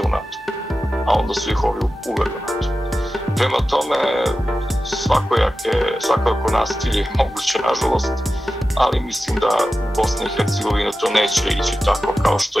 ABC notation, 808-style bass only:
X:1
M:4/4
L:1/16
Q:"Swing 16ths" 1/4=135
K:Gdor
V:1 name="808-style bass" clef=bass
C,, z6 C,,4 B,,,2 G,,, G,,, z | G,,, z6 G,,,4 F,,,2 G,, G,, z | G,,, z6 G,,,4 F,,,2 G,, G,, z | C,, z6 C,,4 B,,,2 G,,, G,,, z |
C,, z6 C,,4 B,,,2 G,,, G,,, z | G,,, z6 G,,,4 F,,,2 G,, G,, z | G,,, z6 G,,,4 F,,,2 G,, G,, z |]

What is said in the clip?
u NATO, a onda su ih ovi uveli u NATO. Prema tome, svakojake, svakojako nasilje je moguće, nažalost, ali mislim da u Bosni i Hercegovini to neće ići tako kao što